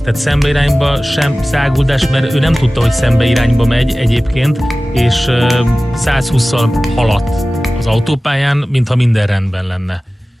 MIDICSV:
0, 0, Header, 1, 8, 480
1, 0, Start_track
1, 0, Tempo, 535714
1, 1814, Time_signature, 4, 2, 24, 8
1, 7300, End_track
2, 0, Start_track
2, 0, Title_t, "Kalimba"
2, 0, Program_c, 0, 108
2, 130, Note_on_c, 0, 60, 71
2, 269, Note_off_c, 0, 60, 0
2, 369, Note_on_c, 0, 69, 75
2, 508, Note_off_c, 0, 69, 0
2, 611, Note_on_c, 0, 76, 100
2, 749, Note_off_c, 0, 76, 0
2, 758, Note_on_c, 0, 69, 67
2, 845, Note_off_c, 0, 69, 0
2, 854, Note_on_c, 0, 64, 81
2, 984, Note_off_c, 0, 64, 0
2, 996, Note_on_c, 0, 60, 78
2, 1088, Note_off_c, 0, 60, 0
2, 1091, Note_on_c, 0, 69, 75
2, 1175, Note_off_c, 0, 69, 0
2, 1572, Note_on_c, 0, 69, 73
2, 1710, Note_off_c, 0, 69, 0
2, 2052, Note_on_c, 0, 60, 73
2, 2190, Note_off_c, 0, 60, 0
2, 2291, Note_on_c, 0, 69, 79
2, 2429, Note_off_c, 0, 69, 0
2, 2528, Note_on_c, 0, 76, 105
2, 2668, Note_off_c, 0, 76, 0
2, 2670, Note_on_c, 0, 69, 71
2, 2761, Note_off_c, 0, 69, 0
2, 2770, Note_on_c, 0, 64, 73
2, 2902, Note_off_c, 0, 64, 0
2, 2912, Note_on_c, 0, 60, 73
2, 3004, Note_on_c, 0, 69, 86
2, 3006, Note_off_c, 0, 60, 0
2, 3091, Note_off_c, 0, 69, 0
2, 3489, Note_on_c, 0, 69, 66
2, 3621, Note_off_c, 0, 69, 0
2, 3877, Note_on_c, 0, 70, 63
2, 3969, Note_off_c, 0, 70, 0
2, 3970, Note_on_c, 0, 62, 70
2, 4109, Note_off_c, 0, 62, 0
2, 4213, Note_on_c, 0, 70, 76
2, 4350, Note_off_c, 0, 70, 0
2, 4450, Note_on_c, 0, 77, 99
2, 4589, Note_off_c, 0, 77, 0
2, 4596, Note_on_c, 0, 70, 69
2, 4683, Note_off_c, 0, 70, 0
2, 4694, Note_on_c, 0, 65, 78
2, 4823, Note_off_c, 0, 65, 0
2, 4840, Note_on_c, 0, 62, 75
2, 4930, Note_off_c, 0, 62, 0
2, 4933, Note_on_c, 0, 70, 70
2, 5016, Note_off_c, 0, 70, 0
2, 5415, Note_on_c, 0, 70, 71
2, 5551, Note_off_c, 0, 70, 0
2, 5796, Note_on_c, 0, 70, 69
2, 5889, Note_off_c, 0, 70, 0
2, 5890, Note_on_c, 0, 62, 72
2, 6029, Note_off_c, 0, 62, 0
2, 6131, Note_on_c, 0, 70, 78
2, 6269, Note_off_c, 0, 70, 0
2, 6372, Note_on_c, 0, 77, 99
2, 6510, Note_off_c, 0, 77, 0
2, 6518, Note_on_c, 0, 70, 73
2, 6604, Note_off_c, 0, 70, 0
2, 6613, Note_on_c, 0, 65, 78
2, 6743, Note_off_c, 0, 65, 0
2, 6754, Note_on_c, 0, 62, 72
2, 6848, Note_off_c, 0, 62, 0
2, 6851, Note_on_c, 0, 70, 73
2, 6935, Note_off_c, 0, 70, 0
2, 7300, End_track
3, 0, Start_track
3, 0, Title_t, "Synth drone"
3, 0, Program_c, 1, 95
3, 3726, Note_on_c, 1, 58, 66
3, 3730, Note_on_c, 1, 62, 74
3, 3731, Note_on_c, 1, 77, 81
3, 5633, Note_off_c, 1, 77, 0
3, 7300, Note_off_c, 1, 58, 0
3, 7300, Note_off_c, 1, 62, 0
3, 7300, End_track
4, 0, Start_track
4, 0, Title_t, "Oud"
4, 0, Program_c, 2, 24
4, 1806, Note_on_c, 2, 60, 95
4, 2256, Note_off_c, 2, 60, 0
4, 2277, Note_on_c, 2, 62, 103
4, 2516, Note_on_c, 2, 60, 81
4, 2533, Note_off_c, 2, 62, 0
4, 3449, Note_off_c, 2, 60, 0
4, 7300, End_track
5, 0, Start_track
5, 0, Title_t, "Synth keys"
5, 0, Program_c, 3, 88
5, 4099, Note_on_c, 3, 53, 77
5, 4113, Note_on_c, 3, 58, 72
5, 4124, Note_on_c, 3, 62, 66
5, 4135, Note_on_c, 3, 81, 83
5, 4794, Note_off_c, 3, 53, 0
5, 4801, Note_off_c, 3, 58, 0
5, 4806, Note_off_c, 3, 62, 0
5, 4812, Note_off_c, 3, 81, 0
5, 4822, Note_on_c, 3, 53, 76
5, 4834, Note_on_c, 3, 58, 76
5, 4847, Note_on_c, 3, 62, 75
5, 4859, Note_on_c, 3, 81, 87
5, 5995, Note_off_c, 3, 53, 0
5, 6001, Note_off_c, 3, 58, 0
5, 6008, Note_off_c, 3, 62, 0
5, 6014, Note_off_c, 3, 81, 0
5, 6015, Note_on_c, 3, 53, 84
5, 6029, Note_on_c, 3, 58, 80
5, 6040, Note_on_c, 3, 62, 86
5, 6055, Note_on_c, 3, 81, 99
5, 7299, Note_off_c, 3, 53, 0
5, 7300, Note_off_c, 3, 58, 0
5, 7300, Note_off_c, 3, 62, 0
5, 7300, Note_off_c, 3, 81, 0
5, 7300, End_track
6, 0, Start_track
6, 0, Title_t, "Upright bass"
6, 0, Program_c, 4, 32
6, 273, Note_on_c, 4, 28, 84
6, 563, Note_off_c, 4, 28, 0
6, 612, Note_on_c, 4, 40, 78
6, 1164, Note_off_c, 4, 40, 0
6, 1236, Note_on_c, 4, 33, 77
6, 1765, Note_off_c, 4, 33, 0
6, 1809, Note_on_c, 4, 33, 89
6, 1910, Note_off_c, 4, 33, 0
6, 2194, Note_on_c, 4, 28, 81
6, 2484, Note_off_c, 4, 28, 0
6, 2529, Note_on_c, 4, 40, 75
6, 2963, Note_off_c, 4, 40, 0
6, 3015, Note_on_c, 4, 28, 97
6, 3446, Note_off_c, 4, 28, 0
6, 3493, Note_on_c, 4, 40, 77
6, 3592, Note_off_c, 4, 40, 0
6, 3637, Note_on_c, 4, 33, 85
6, 3703, Note_off_c, 4, 33, 0
6, 3732, Note_on_c, 4, 34, 93
6, 3831, Note_off_c, 4, 34, 0
6, 4115, Note_on_c, 4, 29, 86
6, 4404, Note_off_c, 4, 29, 0
6, 4455, Note_on_c, 4, 41, 75
6, 5006, Note_off_c, 4, 41, 0
6, 5075, Note_on_c, 4, 34, 84
6, 5604, Note_off_c, 4, 34, 0
6, 5649, Note_on_c, 4, 34, 86
6, 5750, Note_off_c, 4, 34, 0
6, 6035, Note_on_c, 4, 29, 83
6, 6324, Note_off_c, 4, 29, 0
6, 6372, Note_on_c, 4, 41, 76
6, 6804, Note_off_c, 4, 41, 0
6, 6853, Note_on_c, 4, 29, 92
6, 6952, Note_off_c, 4, 29, 0
6, 7300, End_track
7, 0, Start_track
7, 0, Title_t, "Tabla"
7, 128, Note_on_c, 9, 64, 88
7, 131, Note_on_c, 9, 60, 31
7, 218, Note_off_c, 9, 64, 0
7, 220, Note_off_c, 9, 60, 0
7, 276, Note_on_c, 9, 64, 85
7, 281, Note_on_c, 9, 60, 34
7, 366, Note_off_c, 9, 64, 0
7, 371, Note_off_c, 9, 60, 0
7, 610, Note_on_c, 9, 63, 38
7, 699, Note_off_c, 9, 63, 0
7, 756, Note_on_c, 9, 60, 34
7, 846, Note_off_c, 9, 60, 0
7, 1236, Note_on_c, 9, 60, 66
7, 1325, Note_off_c, 9, 60, 0
7, 1480, Note_on_c, 9, 63, 58
7, 1481, Note_on_c, 9, 60, 65
7, 1569, Note_off_c, 9, 63, 0
7, 1571, Note_off_c, 9, 60, 0
7, 2048, Note_on_c, 9, 60, 33
7, 2049, Note_on_c, 9, 64, 81
7, 2138, Note_off_c, 9, 60, 0
7, 2139, Note_off_c, 9, 64, 0
7, 2196, Note_on_c, 9, 64, 93
7, 2285, Note_off_c, 9, 64, 0
7, 2679, Note_on_c, 9, 60, 33
7, 2769, Note_off_c, 9, 60, 0
7, 3011, Note_on_c, 9, 60, 56
7, 3101, Note_off_c, 9, 60, 0
7, 3640, Note_on_c, 9, 63, 48
7, 3730, Note_off_c, 9, 63, 0
7, 3969, Note_on_c, 9, 60, 33
7, 3970, Note_on_c, 9, 64, 94
7, 4058, Note_off_c, 9, 60, 0
7, 4060, Note_off_c, 9, 64, 0
7, 4109, Note_on_c, 9, 60, 33
7, 4113, Note_on_c, 9, 64, 74
7, 4198, Note_off_c, 9, 60, 0
7, 4203, Note_off_c, 9, 64, 0
7, 4452, Note_on_c, 9, 63, 38
7, 4541, Note_off_c, 9, 63, 0
7, 4599, Note_on_c, 9, 60, 33
7, 4689, Note_off_c, 9, 60, 0
7, 5082, Note_on_c, 9, 60, 69
7, 5172, Note_off_c, 9, 60, 0
7, 5308, Note_on_c, 9, 63, 56
7, 5320, Note_on_c, 9, 60, 59
7, 5398, Note_off_c, 9, 63, 0
7, 5410, Note_off_c, 9, 60, 0
7, 5885, Note_on_c, 9, 60, 33
7, 5890, Note_on_c, 9, 64, 87
7, 5974, Note_off_c, 9, 60, 0
7, 5979, Note_off_c, 9, 64, 0
7, 6042, Note_on_c, 9, 64, 75
7, 6132, Note_off_c, 9, 64, 0
7, 7300, End_track
8, 0, Start_track
8, 0, Title_t, "Drums"
8, 130, Note_on_c, 9, 45, 68
8, 138, Note_on_c, 9, 82, 76
8, 220, Note_off_c, 9, 45, 0
8, 228, Note_off_c, 9, 82, 0
8, 275, Note_on_c, 9, 36, 103
8, 285, Note_on_c, 9, 82, 32
8, 364, Note_off_c, 9, 36, 0
8, 374, Note_on_c, 9, 26, 73
8, 375, Note_off_c, 9, 82, 0
8, 382, Note_on_c, 9, 82, 38
8, 464, Note_off_c, 9, 26, 0
8, 472, Note_off_c, 9, 82, 0
8, 518, Note_on_c, 9, 45, 68
8, 607, Note_off_c, 9, 45, 0
8, 620, Note_on_c, 9, 82, 84
8, 710, Note_off_c, 9, 82, 0
8, 755, Note_on_c, 9, 36, 60
8, 765, Note_on_c, 9, 82, 31
8, 844, Note_off_c, 9, 36, 0
8, 854, Note_off_c, 9, 82, 0
8, 854, Note_on_c, 9, 45, 66
8, 862, Note_on_c, 9, 82, 43
8, 944, Note_off_c, 9, 45, 0
8, 952, Note_off_c, 9, 82, 0
8, 1008, Note_on_c, 9, 82, 31
8, 1092, Note_on_c, 9, 26, 74
8, 1098, Note_off_c, 9, 82, 0
8, 1100, Note_on_c, 9, 82, 77
8, 1182, Note_off_c, 9, 26, 0
8, 1190, Note_off_c, 9, 82, 0
8, 1238, Note_on_c, 9, 45, 74
8, 1246, Note_on_c, 9, 82, 35
8, 1327, Note_off_c, 9, 45, 0
8, 1335, Note_off_c, 9, 82, 0
8, 1342, Note_on_c, 9, 82, 47
8, 1432, Note_off_c, 9, 82, 0
8, 1572, Note_on_c, 9, 36, 106
8, 1573, Note_on_c, 9, 45, 75
8, 1581, Note_on_c, 9, 82, 77
8, 1661, Note_off_c, 9, 36, 0
8, 1663, Note_off_c, 9, 45, 0
8, 1671, Note_off_c, 9, 82, 0
8, 1723, Note_on_c, 9, 82, 32
8, 1813, Note_off_c, 9, 82, 0
8, 1821, Note_on_c, 9, 82, 42
8, 1911, Note_off_c, 9, 82, 0
8, 1957, Note_on_c, 9, 45, 72
8, 2047, Note_off_c, 9, 45, 0
8, 2063, Note_on_c, 9, 82, 78
8, 2153, Note_off_c, 9, 82, 0
8, 2207, Note_on_c, 9, 82, 32
8, 2297, Note_off_c, 9, 82, 0
8, 2297, Note_on_c, 9, 26, 69
8, 2297, Note_on_c, 9, 45, 67
8, 2305, Note_on_c, 9, 82, 41
8, 2387, Note_off_c, 9, 26, 0
8, 2387, Note_off_c, 9, 45, 0
8, 2395, Note_off_c, 9, 82, 0
8, 2531, Note_on_c, 9, 36, 109
8, 2542, Note_on_c, 9, 82, 78
8, 2621, Note_off_c, 9, 36, 0
8, 2631, Note_off_c, 9, 82, 0
8, 2676, Note_on_c, 9, 36, 99
8, 2680, Note_on_c, 9, 45, 69
8, 2688, Note_on_c, 9, 82, 32
8, 2765, Note_off_c, 9, 36, 0
8, 2770, Note_off_c, 9, 45, 0
8, 2778, Note_off_c, 9, 82, 0
8, 2783, Note_on_c, 9, 82, 42
8, 2873, Note_off_c, 9, 82, 0
8, 2925, Note_on_c, 9, 82, 28
8, 3014, Note_on_c, 9, 26, 75
8, 3014, Note_on_c, 9, 45, 73
8, 3015, Note_off_c, 9, 82, 0
8, 3021, Note_on_c, 9, 82, 79
8, 3103, Note_off_c, 9, 26, 0
8, 3103, Note_off_c, 9, 45, 0
8, 3111, Note_off_c, 9, 82, 0
8, 3155, Note_on_c, 9, 36, 58
8, 3164, Note_on_c, 9, 82, 34
8, 3245, Note_off_c, 9, 36, 0
8, 3254, Note_off_c, 9, 82, 0
8, 3261, Note_on_c, 9, 82, 45
8, 3351, Note_off_c, 9, 82, 0
8, 3399, Note_on_c, 9, 45, 68
8, 3407, Note_on_c, 9, 82, 28
8, 3488, Note_off_c, 9, 45, 0
8, 3497, Note_off_c, 9, 82, 0
8, 3498, Note_on_c, 9, 82, 78
8, 3587, Note_off_c, 9, 82, 0
8, 3643, Note_on_c, 9, 82, 31
8, 3731, Note_on_c, 9, 36, 115
8, 3732, Note_off_c, 9, 82, 0
8, 3740, Note_on_c, 9, 82, 42
8, 3821, Note_off_c, 9, 36, 0
8, 3829, Note_off_c, 9, 82, 0
8, 3877, Note_on_c, 9, 45, 75
8, 3967, Note_off_c, 9, 45, 0
8, 3983, Note_on_c, 9, 82, 71
8, 4072, Note_off_c, 9, 82, 0
8, 4116, Note_on_c, 9, 36, 96
8, 4127, Note_on_c, 9, 82, 32
8, 4206, Note_off_c, 9, 36, 0
8, 4216, Note_off_c, 9, 82, 0
8, 4216, Note_on_c, 9, 26, 66
8, 4216, Note_on_c, 9, 45, 70
8, 4224, Note_on_c, 9, 82, 40
8, 4305, Note_off_c, 9, 26, 0
8, 4305, Note_off_c, 9, 45, 0
8, 4313, Note_off_c, 9, 82, 0
8, 4463, Note_on_c, 9, 82, 74
8, 4552, Note_off_c, 9, 82, 0
8, 4596, Note_on_c, 9, 36, 60
8, 4600, Note_on_c, 9, 45, 73
8, 4608, Note_on_c, 9, 82, 31
8, 4685, Note_off_c, 9, 36, 0
8, 4690, Note_off_c, 9, 45, 0
8, 4698, Note_off_c, 9, 82, 0
8, 4703, Note_on_c, 9, 82, 42
8, 4792, Note_off_c, 9, 82, 0
8, 4846, Note_on_c, 9, 82, 28
8, 4931, Note_on_c, 9, 26, 75
8, 4931, Note_on_c, 9, 45, 79
8, 4936, Note_off_c, 9, 82, 0
8, 4939, Note_on_c, 9, 82, 73
8, 5020, Note_off_c, 9, 26, 0
8, 5020, Note_off_c, 9, 45, 0
8, 5028, Note_off_c, 9, 82, 0
8, 5087, Note_on_c, 9, 82, 32
8, 5177, Note_off_c, 9, 82, 0
8, 5180, Note_on_c, 9, 82, 46
8, 5270, Note_off_c, 9, 82, 0
8, 5317, Note_on_c, 9, 45, 74
8, 5407, Note_off_c, 9, 45, 0
8, 5412, Note_on_c, 9, 36, 101
8, 5422, Note_on_c, 9, 82, 76
8, 5502, Note_off_c, 9, 36, 0
8, 5511, Note_off_c, 9, 82, 0
8, 5567, Note_on_c, 9, 82, 32
8, 5655, Note_on_c, 9, 45, 75
8, 5656, Note_off_c, 9, 82, 0
8, 5663, Note_on_c, 9, 82, 40
8, 5744, Note_off_c, 9, 45, 0
8, 5752, Note_off_c, 9, 82, 0
8, 5900, Note_on_c, 9, 82, 73
8, 5989, Note_off_c, 9, 82, 0
8, 6036, Note_on_c, 9, 45, 76
8, 6044, Note_on_c, 9, 82, 31
8, 6126, Note_off_c, 9, 45, 0
8, 6130, Note_on_c, 9, 26, 62
8, 6134, Note_off_c, 9, 82, 0
8, 6138, Note_on_c, 9, 82, 38
8, 6219, Note_off_c, 9, 26, 0
8, 6227, Note_off_c, 9, 82, 0
8, 6370, Note_on_c, 9, 45, 74
8, 6372, Note_on_c, 9, 36, 101
8, 6378, Note_on_c, 9, 82, 71
8, 6459, Note_off_c, 9, 45, 0
8, 6461, Note_off_c, 9, 36, 0
8, 6468, Note_off_c, 9, 82, 0
8, 6516, Note_on_c, 9, 36, 96
8, 6523, Note_on_c, 9, 82, 31
8, 6605, Note_off_c, 9, 36, 0
8, 6613, Note_off_c, 9, 82, 0
8, 6618, Note_on_c, 9, 82, 44
8, 6708, Note_off_c, 9, 82, 0
8, 6756, Note_on_c, 9, 45, 76
8, 6764, Note_on_c, 9, 82, 27
8, 6845, Note_off_c, 9, 45, 0
8, 6851, Note_on_c, 9, 26, 70
8, 6853, Note_off_c, 9, 82, 0
8, 6859, Note_on_c, 9, 82, 74
8, 6940, Note_off_c, 9, 26, 0
8, 6948, Note_off_c, 9, 82, 0
8, 6995, Note_on_c, 9, 36, 53
8, 7002, Note_on_c, 9, 82, 33
8, 7084, Note_off_c, 9, 36, 0
8, 7091, Note_on_c, 9, 45, 82
8, 7092, Note_off_c, 9, 82, 0
8, 7099, Note_on_c, 9, 82, 42
8, 7181, Note_off_c, 9, 45, 0
8, 7189, Note_off_c, 9, 82, 0
8, 7300, End_track
0, 0, End_of_file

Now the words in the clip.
tehát szembe irányba sem száguldás, mert ő nem tudta, hogy szembe irányba megy egyébként, és ö, 120-szal haladt az autópályán, mintha minden rendben lenne.